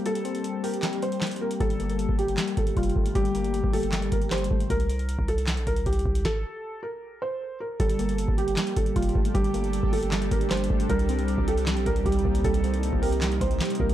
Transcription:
Already playing: G3 A#3 C4 G4
0.06 G3 A4, closed hi-hat
0.15 closed hi-hat
0.25 C4, closed hi-hat
0.35 closed hi-hat
0.44 closed hi-hat
0.63 G4 A#4, open hi-hat
0.74 closed hi-hat
0.83 G3, snare, clap, closed hi-hat
0.93 closed hi-hat
1.02 C5, closed hi-hat
1.12 closed hi-hat
1.21 G3, snare, clap, closed hi-hat
1.27 closed hi-hat
1.31 closed hi-hat
1.36 closed hi-hat
1.41 A#3 A#4
1.51 closed hi-hat
1.60 G1 G3 A4, kick, closed hi-hat
1.70 closed hi-hat
1.80 A#3, closed hi-hat
1.90 closed hi-hat
1.99 closed hi-hat
2.09 G1, kick
2.18 G4, closed hi-hat
2.28 closed hi-hat
2.37 G3, snare, clap, closed hi-hat
2.48 closed hi-hat
2.57 G1 A4, kick, closed hi-hat
2.67 closed hi-hat
2.77 F1 G3 F4, kick, closed hi-hat
2.83 closed hi-hat
2.89 closed hi-hat
2.96 G1 A3, kick
3.06 closed hi-hat
3.15 G1 G3 G4, kick, closed hi-hat
3.25 closed hi-hat
3.35 A#3, closed hi-hat
3.44 closed hi-hat
3.54 closed hi-hat
3.64 G1, kick
3.73 G4 A4, open hi-hat
3.83 closed hi-hat
3.92 G3, snare, clap, closed hi-hat
4.02 closed hi-hat
4.12 G1 A#4, kick, closed hi-hat
4.22 closed hi-hat
4.31 G3 C5, snare, clap, closed hi-hat
4.38 closed hi-hat
4.44 closed hi-hat
4.51 G1 A3, kick
4.60 closed hi-hat
4.70 C2 A#4, kick, closed hi-hat
4.80 closed hi-hat
4.90 closed hi-hat
4.99 closed hi-hat
5.09 closed hi-hat
5.19 C2, kick
5.28 A4, closed hi-hat
5.38 closed hi-hat
5.47 snare, clap, closed hi-hat
5.57 A#1, closed hi-hat
5.67 C2 A#4, kick, closed hi-hat
5.76 closed hi-hat
5.86 C2 G4, kick, closed hi-hat
5.93 closed hi-hat
5.99 closed hi-hat
6.06 C2, kick
6.15 closed hi-hat
6.25 A4, kick, snare
6.83 A#4
7.22 C5
7.60 A#4
7.80 G1 G3 D4 G4 A4, kick, closed hi-hat
7.89 closed hi-hat
7.99 A#3, closed hi-hat
8.09 closed hi-hat
8.18 closed hi-hat
8.28 G1, kick
8.38 G4, closed hi-hat
8.48 closed hi-hat
8.57 G3, snare, clap, closed hi-hat
8.67 closed hi-hat
8.76 G1 A4, kick, closed hi-hat
8.86 closed hi-hat
8.96 F1 G3 F4, kick, closed hi-hat
9.02 closed hi-hat
9.09 closed hi-hat
9.15 G1 A3, kick
9.25 closed hi-hat
9.35 G1 G3 G4, kick, closed hi-hat
9.44 closed hi-hat
9.54 A#3, closed hi-hat
9.64 closed hi-hat
9.73 closed hi-hat
9.83 G1, kick
9.93 G4 A4, open hi-hat
10.03 closed hi-hat
10.12 G3, snare, clap, closed hi-hat
10.22 closed hi-hat
10.31 G1 A#4, kick, closed hi-hat
10.41 closed hi-hat
10.50 G3 C5, snare, clap, closed hi-hat
10.57 closed hi-hat
10.64 closed hi-hat
10.70 G1 A3, kick
10.80 closed hi-hat
10.89 C2 C3 G3 A#3 D#4 A#4, kick, closed hi-hat
10.99 closed hi-hat
11.09 C4, closed hi-hat
11.19 closed hi-hat
11.28 closed hi-hat
11.38 C2, kick
11.48 G4 A4, closed hi-hat
11.57 closed hi-hat
11.66 G3, snare, clap, closed hi-hat
11.77 A#1, closed hi-hat
11.86 C2 A#4, kick, closed hi-hat
11.96 closed hi-hat
12.05 C2 G3 G4, kick, closed hi-hat
12.12 closed hi-hat
12.19 closed hi-hat
12.25 C2 A#3, kick
12.35 closed hi-hat
12.44 C2 G3 A4, kick, closed hi-hat
12.54 closed hi-hat
12.64 C4, closed hi-hat
12.74 closed hi-hat
12.83 closed hi-hat
12.93 C2, kick
13.02 G4 A#4, open hi-hat
13.12 closed hi-hat
13.21 G3, snare, clap, closed hi-hat
13.32 closed hi-hat
13.41 C2 C5, kick, closed hi-hat
13.51 closed hi-hat
13.60 G3, snare, clap, closed hi-hat
13.65 closed hi-hat
13.70 closed hi-hat
13.75 closed hi-hat
13.80 C2 A#3 A#4, kick
13.89 closed hi-hat

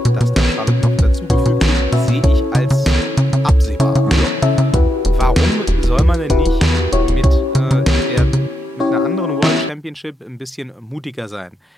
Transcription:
Already playing: C#4 F#4 B4 C#5
0.05 B2, closed hi-hat
0.21 B2, closed hi-hat
0.36 B1, snare, closed hi-hat
0.52 closed hi-hat
0.67 B2, closed hi-hat
0.83 B2, closed hi-hat
0.99 B1, kick, closed hi-hat
1.14 closed hi-hat
1.30 B2 C#4 F#4 B4 C#5, kick, closed hi-hat
1.46 B2, closed hi-hat
1.61 B1, snare, closed hi-hat
1.77 closed hi-hat
1.92 B2 C#4 F#4 B4 E5, closed hi-hat
2.08 B2, closed hi-hat
2.23 C#2 C#4 E4 A4 C#5, kick, closed hi-hat
2.55 C#3, closed hi-hat
2.70 C#3, closed hi-hat
2.86 C#2, snare, closed hi-hat
3.02 closed hi-hat
3.17 C#3, closed hi-hat
3.33 C#3, closed hi-hat
3.49 C#2, kick, closed hi-hat
3.64 closed hi-hat
3.80 C#3 C#4 E4 A4 C#5, closed hi-hat
3.95 C#3, closed hi-hat
4.11 C#2, snare, closed hi-hat
4.27 closed hi-hat
4.42 C#3 C#4 E4 A4 E5, closed hi-hat
4.58 C#3, closed hi-hat
4.74 E2 E4 F#4 G4 B4, kick, closed hi-hat
5.05 E1, closed hi-hat
5.21 E1, closed hi-hat
5.36 E2, snare, closed hi-hat
5.52 closed hi-hat
5.67 E1, closed hi-hat
5.83 E1, closed hi-hat
5.99 E2, kick, closed hi-hat
6.14 closed hi-hat
6.30 E1 E4 F#4 G4 B4, kick, closed hi-hat
6.46 E1, closed hi-hat
6.61 E2, snare, closed hi-hat
6.77 closed hi-hat
6.92 E1 E4 F#4 G4 C#5, closed hi-hat
7.08 E1, closed hi-hat
7.24 C#2 C#4 E4 G4 C#5, kick, closed hi-hat
7.55 C#3, closed hi-hat
7.71 C#3, closed hi-hat
7.86 C#2, snare, closed hi-hat
8.02 closed hi-hat
8.17 C#3, kick, closed hi-hat
8.33 C#3, closed hi-hat
8.80 C#4 E4 G4 C#5
9.42 C#4 E4 G4 E5, snare

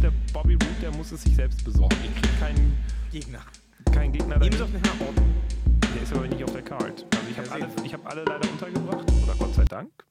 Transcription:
0.28 closed hi-hat
0.45 kick
0.61 finger snap, snare, closed hi-hat
0.93 closed hi-hat
1.26 kick, closed hi-hat
1.59 closed hi-hat
1.75 kick
1.91 finger snap, snare, closed hi-hat
2.23 finger snap, kick, snare, closed hi-hat
2.56 kick, closed hi-hat
2.89 closed hi-hat
3.21 closed hi-hat
3.54 closed hi-hat
3.87 kick, closed hi-hat, high bongo
4.20 closed hi-hat, high bongo
4.36 kick
4.52 snare, closed hi-hat
4.84 finger snap, snare, closed hi-hat
5.01 high bongo
5.17 kick, closed hi-hat, high bongo
5.50 closed hi-hat
5.66 kick
5.82 finger snap, snare, closed hi-hat
6.15 closed hi-hat, low bongo
6.31 high bongo
6.47 closed hi-hat, high bongo
6.80 closed hi-hat, high bongo
7.12 finger snap, snare, closed hi-hat
7.45 closed hi-hat
7.61 high bongo
7.77 closed hi-hat, high bongo
8.11 closed hi-hat
8.27 cross-stick
8.43 snare, closed hi-hat
8.76 closed hi-hat, low bongo
8.92 high bongo
9.08 kick, closed hi-hat, crash, high bongo
9.41 closed hi-hat, high bongo
9.57 kick

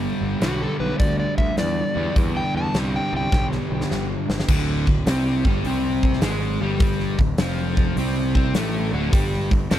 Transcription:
Already playing: G2 D3 G3
0.21 G1
0.40 B1 G2 D3 G3 F#4, snare, open hi-hat
0.62 A4
0.80 B1 B4
0.99 D2 D5, kick, open hi-hat
1.19 D5
1.38 D2 E5, kick
1.57 E2 D5, snare, open hi-hat
1.95 E2 G2 D3
2.00 G3
2.16 E2, kick, open hi-hat
2.37 G5
2.55 E2 A5
2.74 C2 G2 D3 G3, snare, open hi-hat
2.96 G5
3.13 C2 G5
3.32 B1, kick, snare
3.52 snare
3.70 B1
3.81 snare
3.91 G1, snare
4.30 G1, snare
4.40 snare
4.48 D1 D2 D3, kick, crash
4.87 D1 D2, kick
5.06 C2 C3 C4, snare, open hi-hat
5.45 G1 G2 G3, kick
5.64 C2 C3 C4, open hi-hat
6.03 kick
6.13 snare
6.22 G#1 G#2 G#3, snare, open hi-hat
6.61 G1 G2 G3
6.80 kick, open hi-hat
7.00 snare
7.19 D1 D2, kick
7.38 F1 F2 F3, snare, open hi-hat
7.77 kick
7.97 C2 C3 C4, open hi-hat
8.35 C2 C3 C4, kick
8.54 A1 A2 A3, snare, open hi-hat
8.93 D1 D2 D3
9.13 G1 G2 G3, kick, open hi-hat
9.33 snare
9.51 G1 G2, kick
9.70 F1 F2 F3, snare, open hi-hat

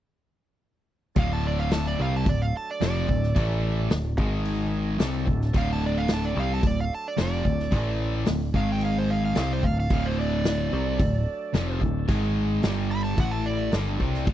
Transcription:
1.15 D1 D2 A2 D3 F#3 A3 D4 A4 F5, kick, open hi-hat
1.33 A5
1.47 D5
1.59 F5
1.71 A5, snare, open hi-hat
1.87 D5
1.99 C2 C3 G3 C4 F5
2.16 A5
2.26 D1 D2 A2 D5, kick, open hi-hat
2.42 F5
2.57 A5
2.71 D5
2.81 F1 F2 C3 F3, snare, open hi-hat
2.85 D5
3.08 D1 D2 A2, kick
3.23 snare
3.35 A1 A2 E3 A3 E4 A4, kick, open hi-hat
3.90 D1 D2 A2, snare, open hi-hat
4.18 G#1 G#2 D#3 G#3 D#4 G#4, kick
4.45 open hi-hat
4.99 C2 C3 F#3 G3 A3 C4 D4 A4, snare, open hi-hat
5.26 D1 D2 A2, kick
5.42 snare
5.53 D1 D2 A2 D3, kick, open hi-hat
5.58 F5
5.73 A5
5.86 D5
5.98 F5
6.08 snare, open hi-hat
6.14 A5
6.25 D5
6.35 C2 C3 G3 C4
6.40 F5
6.54 A5
6.63 D1 D2 A2 D5, kick, open hi-hat
6.80 F5
6.95 A5
7.08 D5
7.17 F1 F2 C3 F3, snare, open hi-hat
7.21 D5
7.45 D1 D2 A2, kick
7.59 snare
7.71 A1 A2 E3 A3 E4 A4, kick, open hi-hat
8.26 D1 D2 A2, snare, open hi-hat
8.53 G#1 G#2 D#3 G#3 D#4 G#4 F5, kick
8.72 G5
8.81 open hi-hat
8.85 F5
8.99 C5
9.10 F5
9.25 F5
9.35 C2 C3 F#3 G3 A3 C4 D4 A4 F5, snare, open hi-hat
9.53 C5
9.63 D1 D2 A2 F5, kick
9.80 F5
9.90 D1 D2 A2 D3 F5, kick, open hi-hat
10.06 C5
10.21 D5
10.45 snare, open hi-hat
10.72 C2 C3 G3 C4
11.00 D1 D2 A2, kick, open hi-hat
11.54 F1 F2 C3 F3, snare, open hi-hat
11.81 D1 D2 A2, kick
12.08 G#1 G#2 D#3 G#3 D#4 G#4, kick, open hi-hat
12.63 G1 G2 D3 G3 D4 G4, snare, open hi-hat
12.91 B5
13.04 A5
13.16 A1 A2 E3 A3 E4 A4 F#5, kick, open hi-hat
13.31 A5
13.46 D5
13.71 G1 G2 D3 G3 A#3 D#4 A#4, snare, open hi-hat
13.89 F#3 A3 D4 A4
13.99 C2 C3 G3 C4, kick
14.14 snare
14.26 D1 D2 A2 D3, kick, open hi-hat

